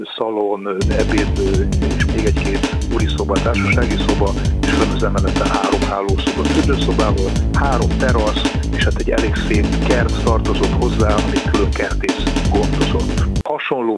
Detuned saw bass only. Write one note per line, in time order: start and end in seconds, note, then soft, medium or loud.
0.81 1.35 G1 loud
1.36 1.80 G1 loud
1.82 1.90 D2 loud
1.90 2.62 G1 medium
2.81 2.98 G1 medium
3.00 3.35 D2 medium
3.36 3.45 G1 medium
3.54 3.71 G2 loud
3.72 4.26 G1 loud
4.27 4.71 G1 medium
4.73 4.80 D2 loud
4.81 5.53 G1 medium
5.72 5.89 G1 medium
6.09 6.17 F1 loud
6.36 6.62 D2 medium
6.63 7.16 A1 loud
7.18 7.62 A1 medium
7.64 7.72 E1 loud
7.72 8.44 A1 medium
8.63 8.80 A1 loud
8.81 9.16 E1 medium
9.18 9.26 A1 medium
9.36 9.52 E1 loud
9.54 10.07 A1 loud
10.09 10.53 A1 medium
10.54 10.62 E1 loud
10.63 11.35 A1 medium
11.54 11.71 A1 medium
11.91 11.99 G1 loud
12.18 12.44 E1 medium
12.45 12.98 G1 loud
12.99 13.41 G1 medium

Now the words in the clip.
szalon, ebédlő és még egy-két úri szoba, társasági szoba, és fönn az emeleten három hálószoba fürdőszobával, három terasz, és hát egy elég szép kert tartozott hozzá, amit külön kertész gondozott. Hasonló